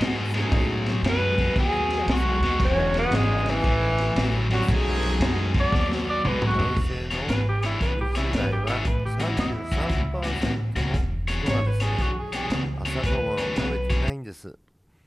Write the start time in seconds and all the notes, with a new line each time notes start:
Already playing: D#4
0.00 G#2 B2 G#3, snare, ride
0.34 B2 G#3 A3 C#4 D#4 G#4, snare, ride
0.52 A2 B2 F#3, kick, snare, ride
0.86 snare, ride
1.02 F#2 B2 G#3, snare, ride
1.09 B4
1.38 B2 G#3, kick, snare, ride
1.56 D#2 B2 F#3 G#4, kick, snare, ride
1.90 snare, ride
2.06 B1 B2 G#3, snare, ride
2.12 F#4
2.40 D#2 B2 G#3, snare, ride
2.59 E1 E2 B2 F#3 G#3 C#4 D4 F#4, kick, snare, ride
2.64 C#4
2.94 snare, ride
2.98 B3
3.11 G#1 E2 C#3, snare, ride
3.15 G#3
3.46 E2 C#3 E3, snare, ride
3.63 A1 A2 E3, kick, snare, ride
3.98 snare, ride
4.16 A1 A2 F#3, snare, ride
4.50 A2 F#3 G3 B3 C#4 F#4, snare, ride
4.69 B1 B2 F#3 G#3 A3 C#4 D#4 G#4, kick, snare, ride
5.03 snare, ride
5.20 F#2 B2 G#3, snare, ride
5.54 B2 G#3, kick, snare, ride
5.60 D5
5.72 D#2 B2 F#3, kick, snare
5.92 snare
6.10 D5
6.25 B1 B2 G#3 B4, mid tom
6.42 mid tom
6.47 F#4
6.59 D#2 B2 G#3, floor tom
6.77 E1, kick, crash
7.11 E3 D4 G#4 C#5, snare, closed hi-hat
7.28 G#1 B4, snare, closed hi-hat
7.49 G4
7.62 E3 D4 E4 G#4 C#5, snare, closed hi-hat
7.81 B1 B4, kick, snare, closed hi-hat
8.01 G4
8.15 E3 D4 E4 G#4 C#5, snare, closed hi-hat
8.33 G#1 B4, snare, closed hi-hat
8.52 G4
8.67 E3 D4 E4 G#4 C#5, snare, closed hi-hat
8.85 A1 B4, kick, closed hi-hat
9.05 G4
9.20 A2 G3 C#4 E4 F#4, snare, closed hi-hat
9.37 E2 E4, snare, closed hi-hat
9.72 A2 G3 C#4 F#4, kick, snare, closed hi-hat
9.89 C#2, kick, snare, closed hi-hat
10.23 A2 G3 C#4 F#4, snare, closed hi-hat
10.41 A1, snare, closed hi-hat
10.75 C#2 A2 G3 C#4 F#4, snare, closed hi-hat
10.94 E1, kick, snare, closed hi-hat
11.28 E3 D4 G#4 C#5, snare, closed hi-hat
11.46 G#1, snare, closed hi-hat
11.50 C#5
11.67 B4
11.80 E3 D4 G#4 C#5, snare, closed hi-hat
11.98 B1 F#4, kick, snare, closed hi-hat
12.19 G#4
12.33 E3 D4 G#4 C#5, snare, closed hi-hat
12.50 C#2, snare, closed hi-hat
12.85 E3 D4 G#4 C#5, snare, closed hi-hat
13.04 D2 B4, kick, snare, closed hi-hat
13.38 E3 D4 G#4 C#5, snare, closed hi-hat
13.56 B1 B4, snare, closed hi-hat
13.90 E3 D4 G#4 C#5, kick, snare, closed hi-hat